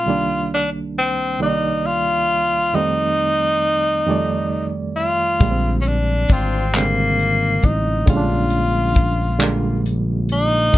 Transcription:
Already playing: F4
0.06 C2 D#3 G3 A#3 D4
0.54 D4
0.99 C4
1.39 C2 D#3 G3 A#3 D#4 D5
1.86 F4
2.73 F2 D#3 G3 A3 D#4
2.77 C4
4.06 F2 D#3 G3 A3
4.11 D5
4.97 F4
5.40 A#1 D3 G3 G#3, kick, closed hi-hat
5.44 A#3
5.51 C4
5.82 C#4, closed hi-hat
5.88 D4
6.28 G#1 C4 D4 F4, kick, closed hi-hat
6.32 C4
6.73 C3 G3 G#3 A#3, clap, closed hi-hat
6.77 D3 C4
7.19 closed hi-hat
7.63 A1 D#4, kick, closed hi-hat
8.06 A#1 D3 G3 G#3 F4, kick, closed hi-hat
8.11 C#4
8.17 D4
8.50 closed hi-hat
8.95 kick, closed hi-hat
9.39 D3 G3 G#3 A#3, clap, closed hi-hat
9.86 closed hi-hat
10.29 D#4, closed hi-hat
10.73 D#3, kick, closed hi-hat

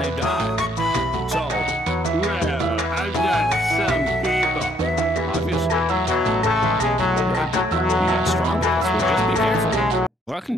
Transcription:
Already playing: E2
0.04 B3 B4, high conga, high timbale, maracas
0.22 E3 F#3 E4 E5 D#6, high bongo, high conga, low timbale, short guiro, maracas
0.40 A1 A3 A4 C#5, high conga, high timbale, short guiro, maracas
0.58 C#6, high bongo, high conga, low conga, high timbale, long guiro, claves, maracas
0.77 E3 E4 E5 B5, high conga, maracas
0.94 B1, high bongo, low bongo, high conga, high timbale, low timbale, short guiro, claves, maracas
1.13 F#3 F#4 A4, high conga, short guiro, maracas
1.31 D#3 D#4 D#5 A5, high bongo, high conga, high timbale, long guiro, maracas
1.50 D#3 F#3 D#4 D#5 F#5, high bongo, high conga, high timbale, claves, maracas
1.68 high bongo, high conga, low timbale, short guiro, maracas
1.86 E2 F#3 B3 B4, high bongo, high timbale, short guiro, maracas
2.05 E3 E4 E5, high bongo, long guiro, maracas
2.23 E3 B3 B4, high bongo, high conga, high timbale, claves, maracas
2.41 E2, high bongo, low bongo, high conga, low timbale, short guiro, maracas
2.59 E3 E4 E5, high conga, high timbale, short guiro, maracas
2.77 E3, high bongo, high conga, high timbale, long guiro, claves, maracas
2.97 B3 B4, high conga, high timbale, maracas
3.14 E3 F#3 E4 E5 G#5, high bongo, high conga, low timbale, short guiro, maracas
3.33 A1 A3 A4 C#5, high conga, high timbale, short guiro, maracas
3.51 F#5, high bongo, high conga, low conga, high timbale, long guiro, claves, maracas
3.70 E3 E4 E5, maracas
3.88 B1 E5, high bongo, low bongo, high conga, high timbale, low timbale, short guiro, claves, maracas
4.06 F#3 F#4 A4, high conga, short guiro, maracas
4.24 D#3 D#4 D#5 F#5, high bongo, high conga, high timbale, long guiro, maracas
4.43 D#3 F#3 D#4 D#5, high bongo, high conga, high timbale, claves
4.61 F#5, high bongo, high conga, low timbale, short guiro, maracas
4.79 E2 F#3 B3 B4 E5, high bongo, high timbale, short guiro, maracas
4.97 E3 E4 E5, high bongo, high timbale, long guiro, maracas
5.16 E3 B3 B4, high bongo, high conga, low timbale, claves, maracas
5.34 E2, low bongo, high conga, low timbale, short guiro, maracas
5.52 G#2 E3 E4 E5, low bongo, low timbale, short guiro, maracas
5.70 B2 E3, cowbell, low agogo, long guiro, claves, maracas
5.89 A2 F#3 E4 E5 E6, high conga, maracas
6.07 B2 E3 F#3, cowbell, high conga, low timbale, low agogo, short guiro, maracas
6.25 A1 A3 A4 A5, cowbell, short guiro, maracas
6.43 C#3 E3 A3, cowbell, high conga, low conga, low agogo, long guiro, claves, maracas
6.62 E3 G#3 E4 E5, high conga, low conga, maracas
6.80 B1 C#3 G#3, cowbell, low timbale, low agogo, short guiro, claves, maracas
6.98 A2 F#3 F#4 F#5, high conga, low agogo, short guiro, maracas
7.16 D#3 D#4 D#5, cowbell, long guiro, maracas
7.35 F#2 D#3, high conga, low agogo, claves, maracas
7.53 A2 F#3 A3 A4 A5, cowbell, high conga, low timbale, low agogo, short guiro, maracas
7.71 E2 B2 F#3 E4 E5 E6, cowbell, short guiro, maracas
7.89 cowbell, high conga, low agogo, long guiro, maracas
8.08 E4 E5 E6, high conga, low agogo, claves, maracas
8.26 E2 E3, cowbell, high conga, low timbale, short guiro, maracas
8.44 G#2 E3 B3 B4 B5, high conga, short guiro, maracas
8.62 B2 E3, cowbell, high conga, low agogo, long guiro, claves, maracas
8.81 A2 F#3 E4 E5 E6, high conga, maracas
8.99 B2 E3 F#3, cowbell, high conga, low timbale, low agogo, short guiro, maracas
9.17 A1 A3 A4 A5, cowbell, short guiro, maracas
9.35 C#3 E3 A3, cowbell, high conga, low conga, low agogo, long guiro, claves, maracas
9.53 E3 G#3 E4 E5, maracas
9.72 B1 C#3 G#3, cowbell, high conga, low timbale, low agogo, short guiro, claves, maracas
9.90 A2 F#3 F#4 F#5, low agogo, short guiro, maracas

